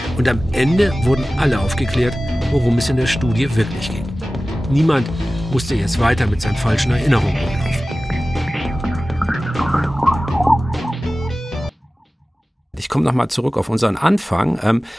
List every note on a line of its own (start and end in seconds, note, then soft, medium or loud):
0.06 0.51 E1 medium
0.06 0.51 E2 medium
0.06 0.51 B2 medium
0.54 0.78 E2 medium
0.54 0.78 B2 medium
0.54 0.70 G5 medium
0.67 0.77 E5 medium
0.79 1.10 E1 medium
0.79 1.24 E2 medium
0.79 1.24 C#3 medium
0.79 0.96 D5 medium
0.91 1.02 G5 medium
1.06 1.29 E5 medium
1.17 1.23 D5 medium
1.29 1.44 E1 medium
1.29 1.51 E2 medium
1.29 1.51 C#3 medium
1.29 1.46 G5 medium
1.43 1.52 E5 medium
1.53 1.99 E1 medium
1.53 1.98 E2 medium
1.53 1.98 B2 medium
1.58 1.72 D5 medium
1.72 1.79 G5 medium
1.84 2.05 E5 medium
1.95 1.98 D5 medium
2.03 2.25 E2 medium
2.03 2.25 B2 medium
2.03 3.47 E5 medium
2.26 2.57 E1 medium
2.26 2.72 E2 medium
2.26 2.72 B2 medium
2.77 2.92 D2 medium
2.77 2.98 E2 medium
2.77 2.99 B2 medium
3.01 3.46 A1 medium
3.01 3.45 A2 medium
3.01 3.45 E3 medium
3.51 3.72 A2 medium
3.51 3.72 E3 medium
3.73 4.04 A1 medium
3.73 4.18 A2 medium
3.73 4.18 F#3 loud
4.23 4.38 A1 medium
4.23 4.45 A2 medium
4.23 4.45 F#3 medium
4.47 4.92 A1 medium
4.47 4.92 A2 medium
4.47 4.92 E3 medium
4.97 5.18 A2 medium
4.97 5.18 E3 medium
5.20 5.51 A1 medium
5.20 5.64 A2 medium
5.20 5.65 E3 medium
5.70 5.84 G1 medium
5.70 5.91 A2 medium
5.70 5.91 E3 medium
5.93 6.38 E1 medium
5.93 6.38 E2 medium
5.93 6.38 B2 medium
6.43 6.64 E2 medium
6.43 6.64 B2 medium
6.43 6.59 G5 medium
6.55 6.64 E5 medium
6.67 6.97 E1 medium
6.67 7.11 E2 medium
6.67 7.11 C#3 loud
6.67 6.82 D5 medium
6.78 6.88 G5 medium
6.92 7.15 E5 medium
7.01 7.07 D5 medium
7.15 7.30 E1 loud
7.15 7.37 E2 medium
7.15 7.38 C#3 medium
7.15 7.31 G5 medium
7.26 7.34 E5 medium
7.35 7.83 E1 loud
7.35 7.53 D5 medium
7.40 7.84 E2 medium
7.40 7.84 B2 medium
7.48 7.59 G5 medium
7.61 7.86 E5 medium
7.75 7.81 D5 medium
7.87 8.10 E2 medium
7.87 8.10 B2 medium
7.87 9.29 G5 medium
8.12 8.42 E1 medium
8.12 8.56 E2 medium
8.12 8.56 B2 loud
8.60 8.75 D2 medium
8.60 8.82 E2 medium
8.60 8.83 B2 medium
8.85 9.29 E1 medium
8.85 9.29 E2 medium
8.85 9.29 B2 medium
9.34 9.55 E2 medium
9.34 9.56 B2 medium
9.57 9.87 E1 medium
9.57 10.01 E2 medium
9.57 10.02 C#3 medium
10.06 10.21 E1 medium
10.06 10.28 E2 medium
10.06 10.28 C#3 medium
10.30 10.75 E1 medium
10.30 10.74 E2 medium
10.30 10.75 B2 medium
10.79 11.00 E2 medium
10.79 11.01 B2 medium
11.03 11.33 E1 medium
11.03 11.47 E2 medium
11.03 11.47 B2 medium
11.03 11.28 A4 medium
11.30 11.52 B4 medium
11.52 11.67 D2 medium
11.52 11.69 E2 medium
11.52 11.69 B2 medium
11.52 11.69 D5 medium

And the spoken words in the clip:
Und am Ende wurden alle aufgeklärt, worum es in der Studie wirklich ging. Niemand musste jetzt weiter mit seinen falschen Erinnerungen umlaufen. Komme nochmal zurück auf unseren Anfang, ähm,